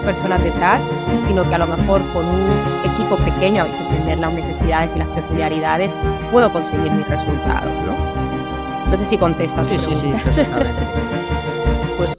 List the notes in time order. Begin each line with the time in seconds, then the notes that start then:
Already playing: D3 F3 A#3 F4 A#4 F5
0.02 D2 D3 D4
0.19 D3 F4
0.37 D2 D3 A#3, taiko
0.56 D3 F4
0.72 D2 D3 D4
0.89 D3 F4
1.07 D2 D3 A#3
1.24 D3 F4, taiko low
1.42 D2 D3 D4
1.60 D3 F4, taiko low
1.77 C#2 C#3 G#3 C#4 G#4, taiko
1.95 C#3 F4
2.14 taiko low
2.29 C#3 F4, taiko low
2.46 C#2 C#3 G#3
2.65 C#3 F4
2.83 C#2 C#3 C#4
3.00 C#3 F4
3.19 C#2 C#3 G#3, taiko
3.36 C#3 F4
3.54 C#2 C#3 C#4
3.71 C#3 F4
3.89 C#2 C#3 G#3
4.06 C#3 F4, taiko low
4.24 C#2 C#3 C#4
4.42 C#3 F4, taiko low
4.59 D#2 D#3 G3 A#3 D#4 G4 G5, taiko
4.78 D#3 D#4
4.96 taiko low
5.14 D#3 D#4, taiko low
5.31 D#2 D#3 G3
5.50 D#3 D#4
5.66 D#2 D#3 A#3
5.85 D#3 D#4
6.01 D#2 D#3 G3, taiko
6.20 D#3 D#4
6.37 D#2 D#3 A#3
6.56 D#3 D#4
6.73 D#2 D#3 G3, taiko low-mid
6.91 D#3 D#4, taiko high
7.08 D#2 D#3 A#3, taiko mid
7.27 D#3 D#4, taiko low
7.43 C2 C3 G3 C4, taiko
7.62 C3 D#4
7.81 taiko low
7.97 C3 D#4, taiko low
8.15 C2 C3 G3
8.32 C3 D#4
8.49 C2 C3 C4
8.67 C3 D#4
8.84 C2 C3 G3, taiko
9.02 C3 D#4
9.20 C2 C3 C4
9.37 C3 D#4
9.55 C2 C3 G3
9.73 C3 D#4, taiko low
9.90 C2 C3 C4
10.08 C3 D#4, taiko low
10.25 D2 D3 F3 A#3 F4 A#4 F5, taiko
10.43 D3 F4
10.60 taiko low
10.78 D3 F4, taiko low
10.95 D2 D3 A#3
11.13 D3 F4
11.30 D2 D3 D4
11.47 D3 F4
11.64 D2 D3 A#3, taiko
11.83 D3 F4
11.99 D2 D3 D4